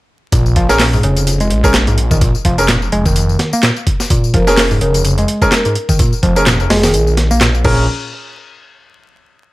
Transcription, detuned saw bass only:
0.33 A#1
1.04 F1
1.51 A#1
2.45 F1
2.93 F1
4.34 F1
4.82 F1
6.23 F1
6.70 F1
6.94 A#1
7.65 A#1

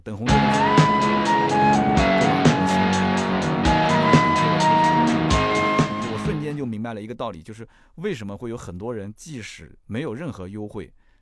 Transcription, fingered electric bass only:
0.29 C#2
0.53 C#3
0.77 G#1
0.89 C#2
1.01 C#2
1.61 C#2
1.86 C#2
1.97 F#2
2.21 D#2
2.45 A#2
2.58 F#3
2.69 F#2
3.29 F#2
3.41 D#2
3.65 D#2
3.89 D#3
4.13 A#1
4.24 D#2
4.37 D#2
4.96 D#2
5.19 D#2
5.31 G#1
5.54 F#1
5.78 C2
5.90 G#2
6.01 G#1
6.60 G#1
6.73 F#1

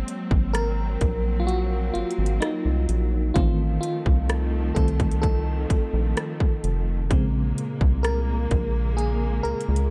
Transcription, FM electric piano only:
Already playing: F#3 A#3 C4
0.53 A#4
1.40 F4
1.47 F#4
1.94 F4
2.40 D#4
3.34 D#3 A3 C4 F4
3.81 F4
4.75 D#3 A3 C4 A4
5.22 A4
7.10 C#3 G#3 C4
8.03 A#4
8.97 G#4
9.43 A#4

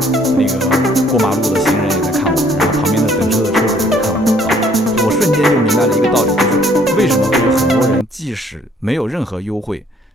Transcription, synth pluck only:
0.02 C4
0.14 E5
0.25 C4
0.37 C4
0.49 C4
0.61 B4
0.72 C4
0.84 G4
0.96 C4
1.08 C4
1.19 A4
1.32 D4
1.43 D4
1.55 A4
1.67 D4
1.79 D4
1.90 F#4
2.03 D4
2.14 D4
2.26 E4
2.38 D4
2.50 D4
2.61 A4
2.74 D4
2.85 A4
2.97 D4
3.09 B4
3.21 A3
3.32 A3
3.56 A3
3.68 A3
3.79 A3
3.92 D5
4.03 A3
4.15 A3
4.27 A3
4.39 E5
4.50 A3
4.63 E5
4.74 A3
4.86 A3
4.97 B4
5.10 D4
5.21 D4
5.33 B4
5.45 D4
5.57 D4
5.68 A4
5.81 D4
5.92 D4
6.04 F#4
6.16 D4
6.28 D4
6.39 B4
6.52 D4
6.63 B4
6.75 D4
6.87 C5
6.99 C4
7.10 C4
7.34 C4
7.46 C4
7.58 C4
7.70 E5
7.81 C4
7.93 C4

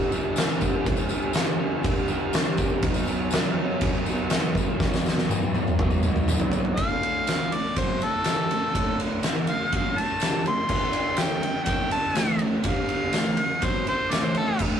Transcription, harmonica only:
6.76 F5
7.54 D5
7.77 C5
8.04 A4
9.49 F5
9.76 F5
9.99 A5
10.47 C6
11.19 G5
11.64 G5
11.92 A5
12.66 F5
13.65 C5
13.88 C5
14.12 D5
14.24 C5
14.37 A4

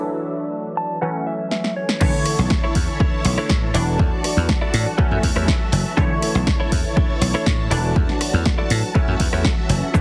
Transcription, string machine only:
2.01 E4 C#5 A5
3.74 F#4 D5 A5
4.99 E5 A5
5.98 E4 C#5 A5
7.71 F#4
8.95 F#4 E5
9.94 E4 A5 C#6

